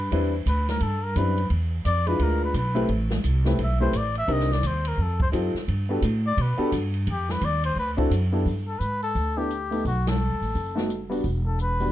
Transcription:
Already playing: G2 B4
0.12 E2 G3 C4 D4 E4 B4, kick, ride
0.46 D2 B4, kick, hi-hat pedal, ride
0.69 A#4, snare, ride
0.80 G2 A4, kick, ride
1.03 A#4
1.16 F#2 G3 C4 D4 E4 B4, kick, hi-hat pedal, ride
1.38 ride
1.50 E2, kick, ride
1.85 F2 D5, kick, hi-hat pedal, ride
2.06 G#3 D4 E4 F4 B4, ride
2.19 D2 A#4, kick, ride
2.44 B4
2.54 B1 B4, kick, hi-hat pedal, ride
2.75 A3 C4 E4 G4 B4, ride
2.89 A1, kick, ride
3.10 snare
3.24 C2, kick, hi-hat pedal, ride
3.45 A3 C4 E4 G4 B4, snare
3.58 B1, kick, ride
3.63 E5
3.80 A3 C4 E4 G4 B4 C5
3.93 A1, kick, hi-hat pedal, ride
3.97 D5
4.15 E5, ride
4.27 C2 C4 D4 D#4 G4 A#4, kick, ride
4.32 D#5
4.40 snare
4.52 D5, snare
4.63 D#2, kick, hi-hat pedal, ride
4.67 C5
4.85 A#4, ride
4.98 F2, kick
5.02 A4
5.20 C5, kick
5.32 F#2 C4 D#4 F4 G4 A4, kick, hi-hat pedal, ride
5.54 muted upright bass stroke, snare
5.68 G2, kick, ride
5.89 B3 D4 F#4 G4 A4
6.02 A2, kick, hi-hat pedal, ride
6.27 D5
6.37 B2, kick, ride
6.42 B4
6.58 B3 D4 F#4 G4 A4, muted upright bass stroke
6.72 G2, kick, hi-hat pedal, ride
6.94 ride
7.07 F2, kick, ride
7.11 G4
7.29 B4, snare
7.41 D#2 D5, kick, hi-hat pedal, ride
7.64 C5, ride
7.76 D2 B4, kick
7.97 C4 D4 E4 F#4 A4, kick
8.11 F#2, hi-hat pedal, ride
8.32 B3 D4 E4 G4 A4
8.46 G2, kick, open hi-hat
8.68 A4
8.79 G#2 B4, closed hi-hat
9.02 A4, open hi-hat
9.15 D2, kick, open hi-hat
9.37 B3 D4 E4 G4 A4
9.51 closed hi-hat
9.71 A3 B3 D#4 A4, open hi-hat
9.85 B1 F#4, kick, open hi-hat
10.07 A4, snare, ride
10.31 D#2
10.41 A1, open hi-hat
10.55 F#1, kick, open hi-hat
10.75 A3 B3 D#4 F#4, snare
10.90 closed hi-hat
11.09 G3 B3 D4 F#4, open hi-hat
11.24 E1, kick, open hi-hat
11.46 A4
11.59 B4, closed hi-hat
11.80 G3 B3 D4 F#4, open hi-hat

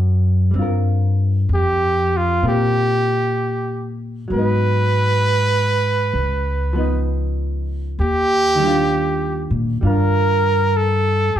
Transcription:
Already playing: F#2
0.51 G2 G3
0.55 C4 F4
0.62 A#4
1.49 F2
1.54 G4
2.17 F4
2.43 A#2 C4 F4 A#4
2.48 G4
4.28 G#2 F#3
4.33 B3 B4
4.38 D#4
6.13 C#2
6.73 F3 B3
6.78 D#4
7.99 D#2 G4
8.55 D#3
8.59 G3
8.63 D4 F4
9.50 A#2
9.81 G2 G3 D4 F4
9.87 A#4
10.77 A4
11.35 muted upright bass stroke

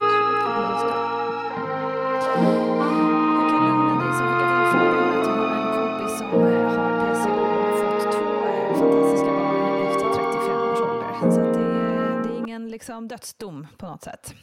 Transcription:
Already playing: A#1 E3 G#3 C#4 F#4 G#4 A#4 G#5 E6
0.46 A#3
1.56 G#1 G5 C6
1.62 C4
2.35 F3 A#3
2.40 D#4 G#4
2.46 C5
2.81 D#4
3.56 C2
3.94 F1 A4 F#5 D#6
3.99 F4
4.71 F#3 C4
4.76 D#4 F4
4.82 A4
5.22 A3
6.32 A#1 F3 A#3 D#4 A#4 C5 G#5
6.38 A#5
6.42 A#3
7.24 G#3
8.46 G3
8.69 G3 C#4
8.74 D#2 D#4 F4 G4 F5 C#6
8.81 A#4
10.04 A#3
10.83 A#1
11.21 G#1 F3 A#3 C4 D#4 G#4 C5

